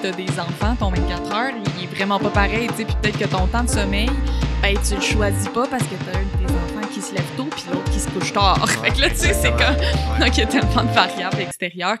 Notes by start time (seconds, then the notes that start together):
Already playing: A3 D4 F4
0.12 ride, darbuka tek
0.27 snare, ride, darbuka tek
0.49 snare
0.61 kick, ride, darbuka tek
0.82 kick, darbuka tek
0.92 A3
0.96 D4, kick, ride, darbuka tek
1.02 F4
1.17 ride
1.31 ride, darbuka tek
1.52 darbuka tek
1.65 snare, ride, darbuka tek
2.00 ride, darbuka tek
2.16 A3
2.20 D4, snare, darbuka tek
2.25 F4
2.34 kick, ride, darbuka tek
2.56 snare
2.68 snare, ride, darbuka tek
2.89 kick, darbuka tek
3.04 snare, ride, darbuka tek
3.13 snare, ride
3.23 snare, ride
3.30 snare, ride
3.38 C2, kick, ride, darbuka tek
3.58 ride, darbuka tek
3.68 C4
3.72 A#1 D4, kick, ride, darbuka tek
3.77 A#4
4.07 ride, darbuka tek
4.27 ride, darbuka tek
4.41 snare, ride, darbuka tek
4.75 ride, darbuka tek
4.91 C4
4.97 D4, darbuka tek
5.02 A#4
5.10 G2, kick, ride, darbuka tek
5.45 ride, darbuka tek
5.65 ride, darbuka tek
5.79 snare, ride, darbuka tek
6.01 snare
6.14 kick, ride, darbuka tek
6.33 kick, darbuka tek
6.44 C4, darbuka tek
6.48 D4, kick, ride
6.54 A#4
6.68 ride
6.83 ride, darbuka tek
7.03 darbuka tek
7.17 snare, ride, darbuka tek
7.52 ride, darbuka tek
7.67 C4
7.71 D4, snare, darbuka tek
7.77 A#4
7.86 kick, ride, darbuka tek
8.07 snare
8.21 snare, ride, darbuka tek
8.41 kick, darbuka tek
8.55 snare, ride, darbuka tek
8.75 ride
8.89 F1, kick, ride, darbuka tek
9.10 ride, darbuka tek
9.20 A3 E5
9.24 D2 C4 D4 C5 D5, kick, ride, darbuka tek
9.29 F4
9.58 ride, darbuka tek
9.78 ride, darbuka tek
9.92 G5, snare, ride, darbuka tek
10.28 ride, darbuka tek
10.44 A3
10.48 D4, darbuka tek
10.53 F4
10.61 A2 F5, kick, ride, darbuka tek
10.97 ride, darbuka tek
11.17 ride, darbuka tek
11.31 snare, ride, darbuka tek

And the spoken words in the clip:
t'as des enfants, ton 24 heures, il est vraiment pas pareil, tu sais. Puis peut-être que ton temps de sommeil, ben, tu le choisis pas parce que t'as un de tes enfants qui se lève tôt puis l'autre qui se couche tard. Ouais, fait que là, tu sais, c'est comme... Ouais. Donc, il y a tellement de variables extérieures